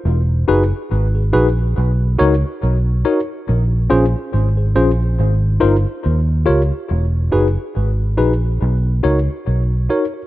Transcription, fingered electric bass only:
0.05 0.45 E1 loud
0.49 0.71 F#1 medium
0.91 1.31 G#1 loud
1.35 1.74 A#1 loud
1.78 2.17 B1 loud
2.21 2.42 C#2 loud
2.63 3.03 B1 loud
3.49 3.88 A#1 loud
3.92 4.13 A#1 loud
4.34 4.74 G#1 medium
4.76 5.16 A#1 medium
5.19 5.59 G#1 loud
5.63 5.84 G1 loud
6.06 6.45 D#2 loud
6.49 6.70 C#2 medium
6.91 7.30 E1 loud
7.34 7.56 F#1 medium
7.77 8.16 G#1 medium
8.19 8.59 A#1 medium
8.62 9.02 B1 loud
9.05 9.27 C#2 medium
9.47 9.87 B1 medium

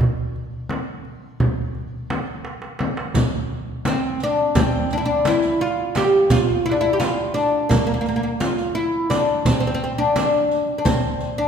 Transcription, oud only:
0.00 2.42 D4 medium
3.87 4.23 C4 medium
4.23 4.56 D4 medium
4.56 4.92 C4 medium
4.93 4.97 D4 medium
4.98 5.05 E4 medium
5.05 5.27 D4 medium
5.27 5.61 E4 medium
5.61 5.97 F4 loud
5.97 6.31 G4 medium
6.31 6.65 F4 loud
6.66 6.73 E4 medium
6.71 6.79 D4 medium
6.81 6.93 E4 medium
6.93 6.99 G4 medium
7.00 7.34 F4 medium
7.34 7.71 D4 medium
7.69 7.78 A#3 medium
7.79 7.85 A#3 medium
7.87 7.93 A#3 medium
7.94 8.00 A#3 medium
8.01 8.07 A#3 medium
8.08 8.15 A#3 medium
8.16 8.22 A#3 medium
8.23 8.31 A#3 medium
8.40 8.74 F4 medium
8.75 9.10 E4 medium
9.10 9.45 D4 medium
9.46 9.51 C4 medium
9.52 9.59 C4 medium
9.60 9.66 C4 medium
9.67 9.73 C4 medium
9.74 9.82 C4 medium
9.84 9.91 C4 medium
9.98 10.15 D4 medium
10.16 10.77 D4 medium
10.78 10.85 D4 medium
10.85 11.39 C4 medium
11.38 11.47 D4 medium

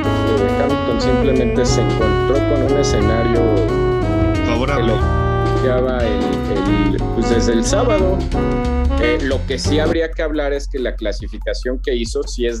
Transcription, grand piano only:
0.04 0.96 A3 medium
0.04 0.96 D#4 medium
0.04 0.95 E4 medium
0.04 0.96 G#4 medium
1.69 2.19 D#3 medium
1.69 2.19 G#3 medium
1.69 2.19 C#4 soft
1.69 2.20 F#4 medium
2.69 3.18 D#3 medium
2.69 3.18 G#3 medium
2.69 3.19 C#4 medium
2.69 3.19 F#4 medium
3.35 3.53 D#3 medium
3.35 3.54 G#3 medium
3.35 3.54 C#4 medium
3.35 3.54 F#4 medium
3.68 3.86 D#3 medium
3.68 3.87 G#3 medium
3.68 3.87 C#4 soft
3.68 3.87 F#4 medium
4.02 4.93 C#3 medium
4.02 4.94 F#3 medium
4.02 4.94 B3 soft
4.02 4.94 E4 medium
5.01 5.92 F3 medium
5.01 5.93 A#3 medium
5.01 5.93 D#4 soft
5.01 5.93 G4 medium
6.21 6.32 D#3 medium
6.21 6.32 G#3 medium
6.21 6.33 C#4 medium
6.21 6.33 F#4 medium
6.66 6.85 F3 soft
6.66 6.85 A#3 soft
6.66 6.85 D#4 soft
6.66 6.86 G#4 medium
6.99 7.91 D#3 medium
6.99 7.92 G#3 soft
6.99 7.92 C#4 soft
6.99 7.92 F#4 medium
7.99 8.17 C#3 medium
7.99 8.18 F#3 soft
7.99 8.18 C4 medium
7.99 8.18 F4 medium
8.33 8.51 D#3 medium
8.33 8.51 G#3 medium
8.33 8.51 C#4 medium
8.33 8.52 F#4 medium
9.65 9.83 E3 medium
9.65 9.83 A3 medium
9.65 9.84 D4 medium
9.65 9.84 G4 medium
9.85 9.93 D#3 medium
9.85 9.93 G#3 soft
9.85 9.93 C#4 medium
9.85 9.93 F#4 medium

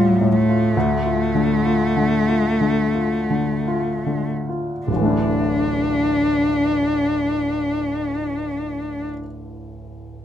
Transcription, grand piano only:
0.00 0.21 A2 soft
0.00 0.49 F4 soft
0.21 0.65 A2 soft
0.49 0.76 F4 soft
0.77 2.58 D2 soft
1.06 1.53 F4 soft
1.35 1.84 D3 soft
1.66 2.16 F4 soft
1.96 2.48 D3 soft
2.28 2.81 F4 soft
2.61 3.16 D3 soft
2.95 3.52 F4 soft
3.30 3.91 D3 soft
3.67 4.32 F4 soft
4.06 4.72 D3 soft
4.49 4.88 F4 soft
4.87 9.04 D1 soft
4.92 9.09 A1 soft
4.96 9.13 E3 soft
5.01 9.18 A3 soft
5.01 9.22 D4 soft
5.10 9.26 E4 soft

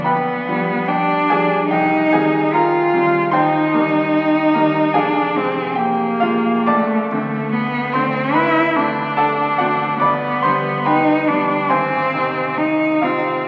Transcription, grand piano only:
0.04 0.47 B1 soft
0.04 0.85 B4 medium
0.04 0.85 G5 medium
0.04 0.89 B5 medium
0.48 1.26 F3 soft
0.48 1.26 G3 soft
0.48 1.27 D4 soft
0.88 1.27 G4 medium
0.88 1.27 D5 soft
0.88 1.30 G5 medium
1.30 1.68 F3 soft
1.30 1.69 G3 soft
1.30 1.69 D4 soft
1.30 1.69 G#4 soft
1.30 1.72 G#5 medium
1.71 2.12 C2 soft
1.71 2.10 G4 medium
1.71 2.10 D#5 medium
1.71 2.12 G5 medium
2.13 2.90 D#3 soft
2.13 2.90 G3 soft
2.13 2.91 C4 soft
2.13 2.51 G#4 medium
2.13 2.53 G#5 medium
2.53 2.91 A#4 medium
2.53 2.93 A#5 medium
2.94 3.29 D#3 soft
2.94 3.29 G3 soft
2.94 3.30 C4 soft
3.31 3.72 D#2 medium
3.31 4.51 C5 medium
3.31 4.51 G5 medium
3.31 4.54 C6 medium
3.74 4.51 D#3 soft
3.74 4.51 G3 soft
3.74 4.51 A#3 soft
4.53 4.91 D#3 soft
4.53 4.91 G3 soft
4.53 4.92 A#3 soft
4.53 4.92 A#4 soft
4.53 4.95 A#5 medium
4.94 5.35 F1 soft
4.94 5.74 G#4 medium
4.94 5.74 F5 medium
4.94 5.77 G#5 medium
5.36 6.19 C3 soft
5.36 6.19 G#3 soft
5.75 6.19 G4 medium
5.75 6.22 G5 medium
6.20 6.64 C3 soft
6.20 6.65 G#3 soft
6.20 6.65 F4 medium
6.20 6.68 F5 medium
6.67 7.10 F#1 medium
6.67 7.89 D5 medium
6.67 7.89 A5 medium
6.67 7.93 D6 medium
7.11 7.90 D3 medium
7.11 7.90 A3 soft
7.11 7.90 C4 medium
7.93 8.31 D3 soft
7.93 8.31 A3 soft
7.93 8.32 C4 soft
7.93 8.33 C5 medium
7.93 8.35 C6 medium
8.34 8.75 F#1 soft
8.34 9.13 B4 medium
8.34 9.17 B5 medium
8.75 9.55 D3 soft
8.75 9.55 A3 soft
8.75 9.55 C4 soft
9.17 9.56 A4 medium
9.17 9.56 F#5 medium
9.17 9.59 A5 medium
9.58 9.97 D3 soft
9.58 9.98 A3 soft
9.58 9.98 C4 soft
9.58 9.98 F#4 medium
9.58 10.01 F#5 medium
10.00 10.42 G1 medium
10.00 10.41 D5 medium
10.00 10.41 B5 medium
10.00 10.43 D6 medium
10.42 11.24 D3 soft
10.42 11.24 G3 soft
10.42 11.24 B3 soft
10.42 10.83 C5 medium
10.42 10.85 C6 medium
10.85 11.67 B4 medium
10.85 11.67 G5 medium
10.85 11.70 B5 medium
11.29 11.67 D3 soft
11.29 11.67 G3 soft
11.29 11.67 B3 soft
11.69 12.12 G#1 soft
11.69 12.99 C5 medium
11.69 12.99 G#5 medium
11.69 13.03 C6 medium
12.14 12.99 C3 soft
12.14 13.00 C4 soft
12.14 13.00 D#4 soft
13.02 13.47 C3 soft
13.02 13.47 C4 soft
13.02 13.47 D#4 soft
13.02 13.47 F4 soft
13.02 13.47 F5 medium

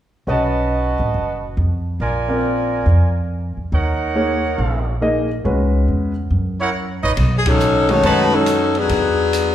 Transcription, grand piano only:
0.27 0.93 C#4 medium
0.27 0.94 F#4 soft
0.27 0.94 B4 soft
0.27 0.94 D#5 soft
2.28 2.83 C4 soft
2.28 2.83 F4 soft
2.28 2.83 A#4 soft
2.28 2.84 D5 medium
4.15 4.41 A#3 soft
4.15 4.41 D#4 soft
4.15 4.42 G#4 soft
4.15 4.42 C#5 medium
5.01 5.27 A#3 medium
5.01 5.28 D#4 medium
5.01 5.28 G#4 medium
5.01 5.28 D#5 medium
5.44 6.11 G#3 medium
5.44 6.11 C#4 medium
5.44 6.11 F#4 soft
5.44 6.12 B4 medium
7.89 8.44 D#3 medium
7.89 8.44 G#3 medium
7.89 8.44 C#4 medium
7.89 8.45 F#4 medium

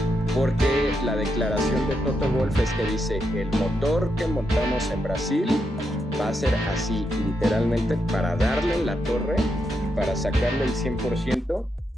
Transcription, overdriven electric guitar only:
0.00 0.25 A2 medium
0.00 0.25 E3 medium
0.29 0.57 A2 medium
0.29 0.57 E3 medium
0.61 0.91 D3 medium
0.61 0.91 G3 medium
0.61 0.92 D4 medium
0.94 1.22 D3 medium
0.94 1.23 G3 medium
1.25 1.55 D3 medium
1.25 1.54 G3 medium
1.58 1.87 D3 medium
1.58 1.87 G3 medium
1.91 2.20 D3 medium
1.91 2.20 G3 medium
2.22 2.52 D3 medium
2.22 2.52 G3 medium
2.55 2.86 A2 medium
2.55 2.86 E3 medium
2.55 2.86 C4 medium
2.87 3.17 A2 medium
2.87 3.17 E3 medium
3.21 3.50 A2 medium
3.21 3.50 E3 medium
3.53 3.82 A2 medium
3.53 3.82 E3 medium
3.85 4.14 A2 medium
3.85 4.14 E3 medium
4.18 4.47 A2 medium
4.18 4.48 E3 medium
4.50 4.81 D3 medium
4.50 4.81 G3 medium
4.50 4.81 D4 medium
4.82 5.12 D3 medium
4.82 5.12 G3 medium
5.15 5.44 D3 medium
5.15 5.44 G3 medium
5.48 5.77 D3 medium
5.48 5.77 G3 medium
5.80 6.09 D3 medium
5.80 6.10 G3 medium
6.12 6.42 D3 medium
6.12 6.42 G3 medium
6.45 6.76 A2 medium
6.45 6.76 E3 medium
6.45 6.77 C4 loud
6.79 7.08 A2 medium
6.79 7.08 E3 medium
7.11 7.40 A2 medium
7.11 7.40 E3 medium
7.44 7.73 A2 medium
7.44 7.73 E3 medium
7.77 8.06 A2 medium
7.77 8.06 E3 medium
8.09 8.37 A2 medium
8.09 8.38 E3 medium
8.40 8.71 D3 medium
8.40 8.71 G3 medium
8.40 8.71 D4 loud
8.73 9.02 D3 medium
8.73 9.02 G3 medium
9.05 9.34 D3 medium
9.05 9.35 G3 medium
9.38 9.67 D3 medium
9.38 9.67 G3 medium
9.70 9.99 D3 medium
9.70 9.99 G3 medium
10.02 10.31 D3 medium
10.02 10.32 G3 medium
10.34 10.64 A2 medium
10.34 10.65 E3 medium
10.34 10.65 C4 medium
10.66 10.96 A2 medium
10.66 10.96 E3 medium
10.99 11.28 A2 medium
10.99 11.29 E3 medium
11.31 11.34 A2 medium
11.31 11.34 E3 medium

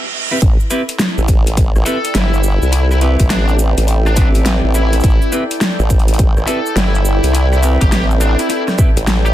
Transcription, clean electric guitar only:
0.31 0.38 C4 medium
0.31 0.38 E4 medium
0.31 0.38 G4 medium
0.31 0.38 B4 medium
0.70 0.82 C4 medium
0.70 0.82 E4 medium
0.70 0.81 G4 medium
0.70 0.81 B4 loud
1.86 1.97 C4 medium
1.86 1.97 E4 medium
1.86 1.97 G4 medium
1.86 1.97 B4 medium
3.01 4.14 C4 medium
3.01 4.14 E4 medium
3.01 4.14 G4 medium
3.01 4.14 B4 medium
4.17 5.30 C4 medium
4.17 5.30 E4 medium
4.17 5.30 G4 medium
4.17 5.30 B4 loud
5.32 5.43 C4 medium
5.32 5.43 E4 medium
5.32 5.43 G4 medium
5.32 5.43 B4 medium
6.47 6.58 C4 medium
6.47 6.58 E4 medium
6.47 6.58 G4 medium
6.47 6.58 B4 loud
7.63 8.76 C4 medium
7.63 8.76 E4 medium
7.63 8.76 G4 medium
7.63 8.76 B4 medium
8.78 8.89 C4 medium
8.78 8.89 E4 medium
8.78 8.89 G4 medium
8.78 8.89 B4 medium

